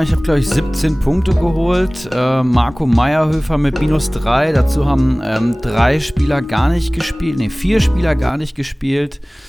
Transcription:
Already playing: E3 B3 D#4 F#4 G4
0.08 E1, kick, shaker
0.46 G3 F4 A4
0.51 G1 C#4 B4, cross-stick, closed hi-hat
0.75 B3
0.88 shaker
1.15 C#2
1.26 F#3 E4
1.31 F#1 A#3 G#4 A#4, kick, closed hi-hat
1.37 D#5
1.74 shaker
2.12 cross-stick, closed hi-hat
2.52 kick, shaker
2.92 kick, closed hi-hat
3.33 D#1, closed hi-hat, shaker
3.73 F#1 F#3 E4 G#4, cross-stick, closed hi-hat
3.78 A#4
4.13 F#1, shaker
4.51 G#3 B3
4.55 B1 C#4 D#5, kick, closed hi-hat
4.61 C#5
4.81 E4
4.98 shaker
5.36 F#4, cross-stick, closed hi-hat
5.62 G#4
5.77 F#4, kick, shaker
6.17 D#4, kick, closed hi-hat
6.57 A#1 E4, kick, shaker
7.00 D#4, cross-stick, closed hi-hat
7.37 C#4, shaker
7.63 F#1
7.73 B2 G#3
7.79 B1 D#4 B4, kick, closed hi-hat
8.17 G#4
8.21 F#4, shaker

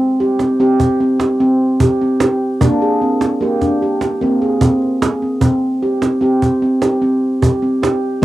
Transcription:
Already playing: C4
0.20 G4
0.39 C4, cajon slap
0.60 C4 G4
0.80 cajon bass
1.00 C4
1.20 G4, cajon slap
1.40 C4
1.80 G4, cajon bass
2.02 C4
2.20 G4, cajon slap
2.61 A#3 D4, cajon bass
2.82 G#4
3.02 C4
3.21 cajon slap
3.41 A#3 G4
3.61 D4, cajon bass, cajon slap
3.82 G4
4.01 cajon slap
4.21 A#3 C4, cajon slap
4.42 G#4
4.61 C4, cajon bass
4.82 cajon slap
5.02 G#4, cajon slap
5.22 C4
5.41 C4, cajon bass
5.83 G4
6.02 C4, cajon slap
6.21 C4 G4
6.42 cajon bass
6.62 C4
6.82 G4, cajon slap
7.02 C4
7.42 G4, cajon bass
7.62 C4
7.83 G4, cajon slap

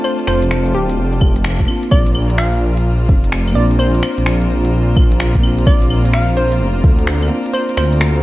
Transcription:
Already playing: A3 C4 D4 F4 C5 D5 A5
0.04 C5, claves
0.19 closed hi-hat
0.27 F1 C5, finger snap, claves
0.42 closed hi-hat
0.51 finger snap
0.66 closed hi-hat
0.75 D1 G4
0.90 closed hi-hat
0.98 F1
1.13 closed hi-hat
1.21 kick, claves
1.36 closed hi-hat
1.44 finger snap
1.60 kick, closed hi-hat
1.66 A#3 C4 D4, claves
1.71 F4
1.83 closed hi-hat
1.91 A#1 F4 C5 D5 A#5, kick, claves
2.07 closed hi-hat
2.15 claves
2.30 closed hi-hat
2.38 F5, finger snap
2.54 closed hi-hat
2.77 closed hi-hat
3.09 F1, kick
3.24 closed hi-hat
3.32 finger snap
3.47 closed hi-hat, claves
3.52 A#3 C4 D5
3.56 A#1 D4 F4
3.71 closed hi-hat
3.79 C5, claves
3.95 closed hi-hat
4.03 finger snap, claves
4.18 A#1, closed hi-hat
4.26 finger snap
4.42 closed hi-hat
4.49 A#1
4.65 closed hi-hat
4.96 kick, claves
5.12 closed hi-hat
5.20 finger snap
5.35 kick, closed hi-hat
5.39 A#3 C4
5.43 D4 F4, claves
5.59 closed hi-hat
5.67 D5, kick, claves
5.82 closed hi-hat
5.90 claves
6.05 closed hi-hat
6.13 F5, finger snap
6.29 closed hi-hat
6.37 C5
6.52 closed hi-hat
6.60 F1
6.84 D2, kick
6.99 closed hi-hat
7.07 finger snap
7.23 closed hi-hat, claves
7.27 A#3 C4
7.32 D4 F4
7.46 closed hi-hat
7.54 C5, claves
7.69 closed hi-hat
7.77 D2 C5, finger snap, claves
7.93 closed hi-hat
8.01 finger snap
8.16 closed hi-hat

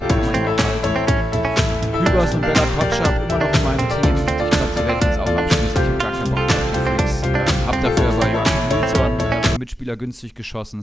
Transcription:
Already playing: E4 F4 G4 A4 A#4 C5 D5
0.10 A1 A2 E4 A4 C#5, kick, closed hi-hat
0.22 snare
0.34 A1 C4, closed hi-hat
0.46 E4 A4 E5
0.59 A1 C#4, kick, snare, clap, closed hi-hat
0.83 A1 E4 A4 C#5, closed hi-hat, floor tom
0.96 C4
1.07 A1 C#4, kick, closed hi-hat
1.32 A#1 E4 A4 E5, closed hi-hat, floor tom
1.45 C#4
1.57 A1, kick, snare, clap, closed hi-hat
1.70 floor tom
1.82 A1, closed hi-hat, floor tom
1.93 E4 A4 E5
2.06 A#1 A#2 D4 G4 A#4 D5, kick, closed hi-hat
2.19 snare
2.31 A#1, closed hi-hat
2.43 D4 G4 A#4 F5
2.55 A#1 C4, kick, snare, clap, closed hi-hat
2.80 A#1 G4 A#4 D5, closed hi-hat, floor tom
2.92 A#3
3.04 A#1 D4, kick, closed hi-hat
3.29 C2 G4 A4 E5, closed hi-hat, floor tom
3.35 A#4
3.41 D4
3.54 A#1, kick, snare, clap, closed hi-hat
3.67 floor tom
3.79 A#1 C4, closed hi-hat, floor tom
3.90 G4 A#4 D5
4.03 D2 D3 F4 A4 D5, kick, closed hi-hat
4.16 snare
4.28 D2 C4, closed hi-hat
4.39 F4 A4 D5
4.52 D2 D4, kick, snare, clap, closed hi-hat
4.76 D2 F4 A4 D5, closed hi-hat, floor tom
4.89 C4
5.01 D2 D4, kick, closed hi-hat
5.26 E2 F4 A4 D5, closed hi-hat, floor tom
5.38 D4
5.51 D2, kick, snare, clap, closed hi-hat
5.64 floor tom
5.75 C2 C3 F4 G4 C5, kick, closed hi-hat, floor tom
6.00 F4, closed hi-hat
6.13 snare
6.25 C2, closed hi-hat
6.36 F4 G4 A4
6.50 C2 D4, kick, snare, clap, closed hi-hat
6.73 C2 F4 G4 C5, closed hi-hat, floor tom
6.87 C4
6.99 C2 D4, kick, closed hi-hat
7.22 C2 F4 G4 C5, closed hi-hat, floor tom
7.35 D4
7.48 C2, kick, snare, clap, closed hi-hat
7.61 floor tom
7.73 C2 C4, closed hi-hat, floor tom
7.84 F4 G4 A4
7.97 A1 A2 E4 A4 C#5, kick, closed hi-hat
8.10 snare
8.21 A1 C4, closed hi-hat
8.33 E4 A4 C#5
8.46 A1 C#4, kick, snare, clap, closed hi-hat
8.70 A1 E4 A4 C#5, closed hi-hat, floor tom
8.83 C4
8.95 A1 C#4, kick, closed hi-hat
9.19 A#1 E4 A4 C#5, closed hi-hat, floor tom
9.32 C#4
9.44 A1, kick, snare, clap, closed hi-hat

